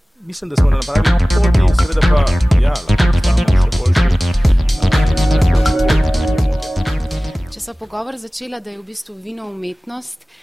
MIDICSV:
0, 0, Header, 1, 5, 480
1, 0, Start_track
1, 0, Tempo, 483871
1, 573, Time_signature, 4, 2, 24, 8
1, 8974, End_track
2, 0, Start_track
2, 0, Title_t, "Analog synth pad"
2, 0, Program_c, 0, 89
2, 4410, Note_on_c, 0, 63, 77
2, 4410, Note_on_c, 0, 78, 82
2, 4411, Note_on_c, 0, 73, 70
2, 8213, Note_off_c, 0, 63, 0
2, 8213, Note_off_c, 0, 78, 0
2, 8214, Note_off_c, 0, 73, 0
2, 8974, End_track
3, 0, Start_track
3, 0, Title_t, "Acid bass"
3, 0, Program_c, 1, 38
3, 572, Note_on_c, 1, 41, 76
3, 646, Note_off_c, 1, 41, 0
3, 705, Note_on_c, 1, 41, 71
3, 741, Note_off_c, 1, 41, 0
3, 945, Note_on_c, 1, 44, 99
3, 1005, Note_off_c, 1, 44, 0
3, 1052, Note_on_c, 1, 53, 96
3, 1162, Note_off_c, 1, 53, 0
3, 1185, Note_on_c, 1, 41, 95
3, 1245, Note_off_c, 1, 41, 0
3, 1292, Note_on_c, 1, 53, 72
3, 1366, Note_off_c, 1, 53, 0
3, 1425, Note_on_c, 1, 53, 76
3, 1484, Note_off_c, 1, 53, 0
3, 1532, Note_on_c, 1, 42, 94
3, 1666, Note_on_c, 1, 41, 72
3, 1681, Note_off_c, 1, 42, 0
3, 1702, Note_off_c, 1, 41, 0
3, 1774, Note_on_c, 1, 41, 71
3, 1817, Note_off_c, 1, 41, 0
3, 2014, Note_on_c, 1, 53, 91
3, 2123, Note_off_c, 1, 53, 0
3, 2147, Note_on_c, 1, 41, 94
3, 2206, Note_off_c, 1, 41, 0
3, 2256, Note_on_c, 1, 41, 72
3, 2364, Note_off_c, 1, 41, 0
3, 2494, Note_on_c, 1, 41, 82
3, 2567, Note_off_c, 1, 41, 0
3, 2626, Note_on_c, 1, 41, 72
3, 2661, Note_off_c, 1, 41, 0
3, 2865, Note_on_c, 1, 44, 103
3, 2925, Note_off_c, 1, 44, 0
3, 2973, Note_on_c, 1, 53, 99
3, 3082, Note_off_c, 1, 53, 0
3, 3105, Note_on_c, 1, 41, 97
3, 3165, Note_off_c, 1, 41, 0
3, 3214, Note_on_c, 1, 53, 77
3, 3287, Note_off_c, 1, 53, 0
3, 3347, Note_on_c, 1, 53, 77
3, 3406, Note_off_c, 1, 53, 0
3, 3453, Note_on_c, 1, 42, 96
3, 3586, Note_on_c, 1, 41, 72
3, 3601, Note_off_c, 1, 42, 0
3, 3621, Note_off_c, 1, 41, 0
3, 3693, Note_on_c, 1, 41, 72
3, 3737, Note_off_c, 1, 41, 0
3, 3933, Note_on_c, 1, 53, 94
3, 4043, Note_off_c, 1, 53, 0
3, 4065, Note_on_c, 1, 41, 95
3, 4125, Note_off_c, 1, 41, 0
3, 4173, Note_on_c, 1, 41, 77
3, 4283, Note_off_c, 1, 41, 0
3, 4412, Note_on_c, 1, 39, 78
3, 4486, Note_off_c, 1, 39, 0
3, 4546, Note_on_c, 1, 39, 69
3, 4581, Note_off_c, 1, 39, 0
3, 4785, Note_on_c, 1, 42, 102
3, 4845, Note_off_c, 1, 42, 0
3, 4893, Note_on_c, 1, 51, 104
3, 5003, Note_off_c, 1, 51, 0
3, 5026, Note_on_c, 1, 39, 93
3, 5085, Note_off_c, 1, 39, 0
3, 5132, Note_on_c, 1, 51, 73
3, 5206, Note_off_c, 1, 51, 0
3, 5264, Note_on_c, 1, 51, 77
3, 5324, Note_off_c, 1, 51, 0
3, 5372, Note_on_c, 1, 41, 96
3, 5504, Note_on_c, 1, 39, 75
3, 5519, Note_off_c, 1, 41, 0
3, 5540, Note_off_c, 1, 39, 0
3, 5611, Note_on_c, 1, 39, 77
3, 5656, Note_off_c, 1, 39, 0
3, 5853, Note_on_c, 1, 51, 93
3, 5963, Note_off_c, 1, 51, 0
3, 5985, Note_on_c, 1, 39, 100
3, 6044, Note_off_c, 1, 39, 0
3, 6092, Note_on_c, 1, 39, 75
3, 6202, Note_off_c, 1, 39, 0
3, 6332, Note_on_c, 1, 39, 86
3, 6406, Note_off_c, 1, 39, 0
3, 6465, Note_on_c, 1, 39, 75
3, 6501, Note_off_c, 1, 39, 0
3, 6705, Note_on_c, 1, 42, 103
3, 6765, Note_off_c, 1, 42, 0
3, 6813, Note_on_c, 1, 51, 101
3, 6923, Note_off_c, 1, 51, 0
3, 6945, Note_on_c, 1, 39, 96
3, 7004, Note_off_c, 1, 39, 0
3, 7053, Note_on_c, 1, 51, 76
3, 7126, Note_off_c, 1, 51, 0
3, 7185, Note_on_c, 1, 51, 78
3, 7244, Note_off_c, 1, 51, 0
3, 7291, Note_on_c, 1, 41, 101
3, 7424, Note_on_c, 1, 39, 71
3, 7439, Note_off_c, 1, 41, 0
3, 7460, Note_off_c, 1, 39, 0
3, 7531, Note_on_c, 1, 39, 73
3, 7576, Note_off_c, 1, 39, 0
3, 7770, Note_on_c, 1, 51, 95
3, 7881, Note_off_c, 1, 51, 0
3, 7903, Note_on_c, 1, 39, 96
3, 7963, Note_off_c, 1, 39, 0
3, 8011, Note_on_c, 1, 39, 74
3, 8122, Note_off_c, 1, 39, 0
3, 8974, End_track
4, 0, Start_track
4, 0, Title_t, "Sub bass"
4, 0, Program_c, 2, 38
4, 946, Note_on_c, 2, 29, 101
4, 1012, Note_off_c, 2, 29, 0
4, 1293, Note_on_c, 2, 34, 96
4, 1825, Note_off_c, 2, 34, 0
4, 1906, Note_on_c, 2, 29, 85
4, 2305, Note_off_c, 2, 29, 0
4, 2386, Note_on_c, 2, 34, 103
4, 2453, Note_off_c, 2, 34, 0
4, 2866, Note_on_c, 2, 29, 98
4, 2932, Note_off_c, 2, 29, 0
4, 3212, Note_on_c, 2, 34, 96
4, 3371, Note_off_c, 2, 34, 0
4, 3453, Note_on_c, 2, 29, 106
4, 3612, Note_off_c, 2, 29, 0
4, 3692, Note_on_c, 2, 29, 78
4, 3775, Note_off_c, 2, 29, 0
4, 3825, Note_on_c, 2, 41, 95
4, 3892, Note_off_c, 2, 41, 0
4, 4304, Note_on_c, 2, 27, 107
4, 4705, Note_off_c, 2, 27, 0
4, 4785, Note_on_c, 2, 27, 103
4, 4852, Note_off_c, 2, 27, 0
4, 5133, Note_on_c, 2, 32, 93
4, 5665, Note_off_c, 2, 32, 0
4, 5746, Note_on_c, 2, 27, 88
4, 6145, Note_off_c, 2, 27, 0
4, 6226, Note_on_c, 2, 32, 99
4, 6293, Note_off_c, 2, 32, 0
4, 6706, Note_on_c, 2, 27, 104
4, 6773, Note_off_c, 2, 27, 0
4, 7054, Note_on_c, 2, 32, 98
4, 7212, Note_off_c, 2, 32, 0
4, 7293, Note_on_c, 2, 27, 106
4, 7452, Note_off_c, 2, 27, 0
4, 7533, Note_on_c, 2, 27, 79
4, 7616, Note_off_c, 2, 27, 0
4, 7666, Note_on_c, 2, 39, 94
4, 7732, Note_off_c, 2, 39, 0
4, 8146, Note_on_c, 2, 32, 82
4, 8212, Note_off_c, 2, 32, 0
4, 8974, End_track
5, 0, Start_track
5, 0, Title_t, "Drums"
5, 573, Note_on_c, 9, 36, 108
5, 574, Note_on_c, 9, 42, 66
5, 672, Note_off_c, 9, 36, 0
5, 673, Note_off_c, 9, 42, 0
5, 812, Note_on_c, 9, 46, 96
5, 911, Note_off_c, 9, 46, 0
5, 946, Note_on_c, 9, 42, 49
5, 1045, Note_off_c, 9, 42, 0
5, 1050, Note_on_c, 9, 39, 114
5, 1053, Note_on_c, 9, 36, 104
5, 1053, Note_on_c, 9, 42, 58
5, 1149, Note_off_c, 9, 39, 0
5, 1152, Note_off_c, 9, 36, 0
5, 1152, Note_off_c, 9, 42, 0
5, 1186, Note_on_c, 9, 42, 34
5, 1285, Note_off_c, 9, 42, 0
5, 1292, Note_on_c, 9, 46, 101
5, 1391, Note_off_c, 9, 46, 0
5, 1425, Note_on_c, 9, 42, 50
5, 1524, Note_off_c, 9, 42, 0
5, 1532, Note_on_c, 9, 42, 65
5, 1533, Note_on_c, 9, 36, 107
5, 1631, Note_off_c, 9, 42, 0
5, 1632, Note_off_c, 9, 36, 0
5, 1666, Note_on_c, 9, 42, 36
5, 1765, Note_off_c, 9, 42, 0
5, 1772, Note_on_c, 9, 46, 96
5, 1772, Note_on_c, 9, 76, 69
5, 1871, Note_off_c, 9, 46, 0
5, 1871, Note_off_c, 9, 76, 0
5, 1906, Note_on_c, 9, 42, 54
5, 2005, Note_off_c, 9, 42, 0
5, 2009, Note_on_c, 9, 39, 116
5, 2012, Note_on_c, 9, 42, 66
5, 2013, Note_on_c, 9, 36, 109
5, 2109, Note_off_c, 9, 39, 0
5, 2112, Note_off_c, 9, 36, 0
5, 2112, Note_off_c, 9, 42, 0
5, 2253, Note_on_c, 9, 46, 88
5, 2352, Note_off_c, 9, 46, 0
5, 2386, Note_on_c, 9, 42, 49
5, 2486, Note_off_c, 9, 42, 0
5, 2493, Note_on_c, 9, 36, 121
5, 2493, Note_on_c, 9, 42, 62
5, 2592, Note_off_c, 9, 36, 0
5, 2592, Note_off_c, 9, 42, 0
5, 2733, Note_on_c, 9, 46, 101
5, 2833, Note_off_c, 9, 46, 0
5, 2866, Note_on_c, 9, 42, 47
5, 2965, Note_off_c, 9, 42, 0
5, 2970, Note_on_c, 9, 39, 114
5, 2973, Note_on_c, 9, 36, 109
5, 2973, Note_on_c, 9, 42, 63
5, 3070, Note_off_c, 9, 39, 0
5, 3072, Note_off_c, 9, 36, 0
5, 3073, Note_off_c, 9, 42, 0
5, 3106, Note_on_c, 9, 42, 33
5, 3205, Note_off_c, 9, 42, 0
5, 3212, Note_on_c, 9, 46, 101
5, 3311, Note_off_c, 9, 46, 0
5, 3346, Note_on_c, 9, 42, 51
5, 3445, Note_off_c, 9, 42, 0
5, 3452, Note_on_c, 9, 36, 110
5, 3454, Note_on_c, 9, 42, 62
5, 3552, Note_off_c, 9, 36, 0
5, 3553, Note_off_c, 9, 42, 0
5, 3586, Note_on_c, 9, 42, 37
5, 3685, Note_off_c, 9, 42, 0
5, 3693, Note_on_c, 9, 46, 102
5, 3792, Note_off_c, 9, 46, 0
5, 3826, Note_on_c, 9, 42, 51
5, 3925, Note_off_c, 9, 42, 0
5, 3930, Note_on_c, 9, 39, 120
5, 3932, Note_on_c, 9, 36, 114
5, 3933, Note_on_c, 9, 42, 68
5, 4030, Note_off_c, 9, 39, 0
5, 4031, Note_off_c, 9, 36, 0
5, 4033, Note_off_c, 9, 42, 0
5, 4173, Note_on_c, 9, 46, 99
5, 4272, Note_off_c, 9, 46, 0
5, 4306, Note_on_c, 9, 42, 49
5, 4405, Note_off_c, 9, 42, 0
5, 4412, Note_on_c, 9, 36, 119
5, 4412, Note_on_c, 9, 42, 64
5, 4414, Note_off_c, 9, 42, 0
5, 4414, Note_on_c, 9, 42, 74
5, 4511, Note_off_c, 9, 36, 0
5, 4513, Note_off_c, 9, 42, 0
5, 4652, Note_on_c, 9, 46, 105
5, 4655, Note_on_c, 9, 42, 66
5, 4751, Note_off_c, 9, 46, 0
5, 4754, Note_off_c, 9, 42, 0
5, 4785, Note_on_c, 9, 42, 46
5, 4884, Note_off_c, 9, 42, 0
5, 4889, Note_on_c, 9, 39, 116
5, 4892, Note_on_c, 9, 36, 114
5, 4892, Note_on_c, 9, 42, 60
5, 4895, Note_on_c, 9, 38, 110
5, 4899, Note_off_c, 9, 42, 0
5, 4899, Note_on_c, 9, 42, 82
5, 4989, Note_off_c, 9, 39, 0
5, 4991, Note_off_c, 9, 36, 0
5, 4995, Note_off_c, 9, 38, 0
5, 4998, Note_off_c, 9, 42, 0
5, 5025, Note_on_c, 9, 42, 33
5, 5124, Note_off_c, 9, 42, 0
5, 5132, Note_on_c, 9, 46, 105
5, 5139, Note_on_c, 9, 42, 61
5, 5231, Note_off_c, 9, 46, 0
5, 5238, Note_off_c, 9, 42, 0
5, 5266, Note_on_c, 9, 42, 51
5, 5365, Note_off_c, 9, 42, 0
5, 5372, Note_on_c, 9, 36, 118
5, 5373, Note_on_c, 9, 42, 87
5, 5471, Note_off_c, 9, 36, 0
5, 5472, Note_off_c, 9, 42, 0
5, 5506, Note_on_c, 9, 42, 36
5, 5507, Note_on_c, 9, 38, 48
5, 5605, Note_off_c, 9, 42, 0
5, 5607, Note_off_c, 9, 38, 0
5, 5607, Note_on_c, 9, 42, 70
5, 5613, Note_on_c, 9, 46, 107
5, 5613, Note_on_c, 9, 76, 74
5, 5706, Note_off_c, 9, 42, 0
5, 5712, Note_off_c, 9, 46, 0
5, 5712, Note_off_c, 9, 76, 0
5, 5744, Note_on_c, 9, 42, 38
5, 5745, Note_off_c, 9, 42, 0
5, 5745, Note_on_c, 9, 42, 51
5, 5844, Note_off_c, 9, 42, 0
5, 5848, Note_on_c, 9, 38, 114
5, 5849, Note_on_c, 9, 39, 118
5, 5849, Note_on_c, 9, 42, 92
5, 5852, Note_off_c, 9, 42, 0
5, 5852, Note_on_c, 9, 36, 121
5, 5852, Note_on_c, 9, 42, 64
5, 5947, Note_off_c, 9, 38, 0
5, 5948, Note_off_c, 9, 39, 0
5, 5951, Note_off_c, 9, 42, 0
5, 5952, Note_off_c, 9, 36, 0
5, 6092, Note_on_c, 9, 46, 104
5, 6191, Note_off_c, 9, 46, 0
5, 6225, Note_on_c, 9, 42, 50
5, 6324, Note_off_c, 9, 42, 0
5, 6332, Note_on_c, 9, 36, 119
5, 6332, Note_on_c, 9, 42, 64
5, 6335, Note_off_c, 9, 42, 0
5, 6335, Note_on_c, 9, 42, 87
5, 6432, Note_off_c, 9, 36, 0
5, 6434, Note_off_c, 9, 42, 0
5, 6572, Note_on_c, 9, 46, 108
5, 6574, Note_on_c, 9, 42, 57
5, 6671, Note_off_c, 9, 46, 0
5, 6673, Note_off_c, 9, 42, 0
5, 6705, Note_on_c, 9, 42, 46
5, 6804, Note_off_c, 9, 42, 0
5, 6810, Note_on_c, 9, 39, 112
5, 6813, Note_on_c, 9, 36, 113
5, 6813, Note_on_c, 9, 42, 58
5, 6814, Note_on_c, 9, 38, 112
5, 6816, Note_off_c, 9, 42, 0
5, 6816, Note_on_c, 9, 42, 82
5, 6909, Note_off_c, 9, 39, 0
5, 6912, Note_off_c, 9, 36, 0
5, 6913, Note_off_c, 9, 38, 0
5, 6915, Note_off_c, 9, 42, 0
5, 6946, Note_on_c, 9, 42, 31
5, 7045, Note_off_c, 9, 42, 0
5, 7053, Note_on_c, 9, 42, 65
5, 7053, Note_on_c, 9, 46, 108
5, 7152, Note_off_c, 9, 42, 0
5, 7152, Note_off_c, 9, 46, 0
5, 7186, Note_on_c, 9, 42, 50
5, 7285, Note_off_c, 9, 42, 0
5, 7292, Note_on_c, 9, 42, 91
5, 7293, Note_off_c, 9, 42, 0
5, 7293, Note_on_c, 9, 36, 122
5, 7293, Note_on_c, 9, 42, 61
5, 7392, Note_off_c, 9, 36, 0
5, 7392, Note_off_c, 9, 42, 0
5, 7426, Note_on_c, 9, 42, 36
5, 7432, Note_on_c, 9, 38, 38
5, 7525, Note_off_c, 9, 42, 0
5, 7531, Note_off_c, 9, 38, 0
5, 7532, Note_on_c, 9, 46, 104
5, 7540, Note_on_c, 9, 42, 62
5, 7632, Note_off_c, 9, 46, 0
5, 7639, Note_off_c, 9, 42, 0
5, 7665, Note_on_c, 9, 42, 44
5, 7666, Note_off_c, 9, 42, 0
5, 7666, Note_on_c, 9, 42, 48
5, 7765, Note_off_c, 9, 42, 0
5, 7770, Note_on_c, 9, 39, 121
5, 7773, Note_on_c, 9, 36, 120
5, 7773, Note_on_c, 9, 42, 85
5, 7776, Note_on_c, 9, 38, 112
5, 7869, Note_off_c, 9, 39, 0
5, 7872, Note_off_c, 9, 36, 0
5, 7873, Note_off_c, 9, 42, 0
5, 7875, Note_off_c, 9, 38, 0
5, 8013, Note_on_c, 9, 42, 67
5, 8013, Note_on_c, 9, 46, 100
5, 8112, Note_off_c, 9, 42, 0
5, 8112, Note_off_c, 9, 46, 0
5, 8146, Note_on_c, 9, 42, 51
5, 8245, Note_off_c, 9, 42, 0
5, 8974, End_track
0, 0, End_of_file